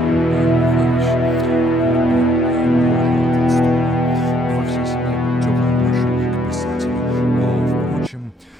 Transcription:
0.00 8.07 E2 medium
0.00 8.07 B2 medium
0.00 0.21 D4 medium
0.00 6.46 E4 medium
0.00 8.07 B4 medium
0.00 6.01 E5 medium
0.74 7.75 G5 medium
4.81 8.07 G3 medium
5.35 8.07 D4 medium
6.22 8.07 A4 medium

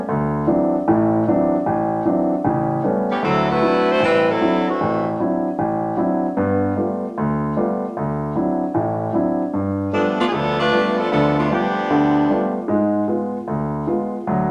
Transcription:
0.09 0.43 D2 medium
0.47 0.75 E3 soft
0.47 0.75 F#3 soft
0.47 0.75 C4 soft
0.47 0.75 D4 medium
0.88 1.22 A1 medium
0.88 1.22 A2 medium
1.28 1.55 E3 medium
1.28 1.55 F#3 soft
1.28 1.55 C4 soft
1.28 1.55 D4 medium
1.66 2.00 A1 medium
2.05 2.32 E3 soft
2.05 2.33 F#3 soft
2.05 2.33 C4 soft
2.05 2.33 D4 medium
2.44 2.78 A1 medium
2.44 2.79 C#3 medium
2.84 3.11 G3 medium
2.84 3.11 A3 soft
2.84 3.11 B3 soft
2.84 3.11 C#4 medium
3.10 3.22 E3 medium
3.10 3.22 B3 medium
3.10 3.22 C#4 medium
3.10 3.22 G4 medium
3.23 3.57 D2 medium
3.23 3.57 F#3 medium
3.23 3.47 F#3 medium
3.23 3.47 C4 medium
3.23 3.47 E4 medium
3.23 3.47 A4 medium
3.50 3.89 A3 medium
3.50 3.89 E4 medium
3.50 3.89 F#4 medium
3.50 3.88 B4 medium
3.62 3.89 F#3 soft
3.62 3.89 C4 soft
3.62 3.89 D4 soft
3.62 3.89 E4 soft
3.90 4.02 A3 medium
3.90 4.02 E4 medium
3.90 4.03 F#4 medium
3.90 4.02 C5 loud
4.00 4.35 A1 medium
4.00 4.27 G3 medium
4.00 4.27 C4 medium
4.00 4.27 E4 medium
4.00 4.27 B4 loud
4.29 4.68 F#3 medium
4.29 4.68 C4 medium
4.29 4.67 E4 medium
4.29 4.68 A4 medium
4.40 4.68 F#3 soft
4.40 4.68 C4 soft
4.40 4.68 D4 soft
4.40 4.69 E4 soft
4.69 5.07 E3 medium
4.69 5.07 A3 medium
4.69 5.07 C4 medium
4.69 5.07 F#4 medium
4.81 5.15 A1 medium
5.20 5.47 F#3 soft
5.20 5.47 C4 soft
5.20 5.47 D4 soft
5.20 5.47 E4 medium
5.59 5.93 A1 medium
5.97 6.25 F#3 soft
5.97 6.25 C4 soft
5.97 6.25 D4 soft
5.97 6.25 E4 medium
6.37 6.71 G2 medium
6.37 6.71 B3 medium
6.77 7.04 G3 soft
6.77 7.04 A3 soft
6.77 7.05 B3 soft
6.77 7.04 F4 medium
7.18 7.51 D2 medium
7.57 7.84 G3 soft
7.57 7.84 A3 soft
7.57 7.84 B3 soft
7.57 7.84 F4 medium
7.97 8.30 D2 medium
8.35 8.62 F#3 soft
8.35 8.63 C4 soft
8.35 8.63 D4 soft
8.35 8.63 E4 soft
8.74 9.09 A1 medium
8.74 9.08 A2 medium
9.13 9.41 F#3 soft
9.13 9.41 C4 soft
9.13 9.41 D4 soft
9.13 9.42 E4 medium
9.54 9.87 G2 medium
9.93 10.17 F3 medium
9.93 10.20 G3 soft
9.93 10.17 A3 medium
9.93 10.21 A3 soft
9.93 10.17 B3 medium
9.93 10.21 B3 soft
9.93 10.17 D4 medium
9.93 10.21 F4 soft
10.19 10.24 A3 medium
10.19 10.24 B3 medium
10.19 10.23 D4 medium
10.19 10.24 F4 medium
10.28 10.32 G#4 medium
10.32 10.66 D2 medium
10.32 10.58 F3 medium
10.32 10.59 B3 medium
10.32 10.58 D4 medium
10.32 10.59 A4 medium
10.59 10.95 A3 medium
10.59 10.95 D4 medium
10.59 10.95 F4 medium
10.59 10.95 B4 loud
10.72 10.99 G3 soft
10.72 10.99 A3 soft
10.72 11.00 B3 soft
10.72 11.00 F4 medium
10.97 11.10 F3 medium
10.97 11.10 B3 medium
10.97 11.11 D4 medium
10.97 11.10 A4 medium
11.11 11.46 D2 medium
11.11 11.46 D3 medium
11.11 11.36 F3 medium
11.11 11.36 B3 medium
11.11 11.36 D4 medium
11.11 11.36 A4 loud
11.38 11.50 A3 medium
11.38 11.50 B3 medium
11.38 11.50 D4 medium
11.38 11.50 F4 medium
11.50 12.56 F3 medium
11.50 11.78 G3 soft
11.50 11.78 A3 soft
11.50 11.78 B3 soft
11.50 12.56 B3 medium
11.50 12.56 D4 medium
11.50 11.78 F4 soft
11.50 12.56 G4 medium
11.90 12.24 D2 medium
11.90 12.24 D3 medium
12.30 12.57 G3 soft
12.30 12.57 A3 soft
12.30 12.57 B3 soft
12.30 12.58 F4 medium
12.68 13.03 G#2 medium
12.68 13.03 G#3 medium
13.08 13.36 G#3 soft
13.08 13.36 B3 soft
13.08 13.36 F4 soft
13.48 13.82 D2 medium
13.87 14.15 G#3 medium
13.87 14.15 B3 soft
13.87 14.15 F4 medium
14.27 14.51 D2 medium
14.27 14.51 F#3 medium

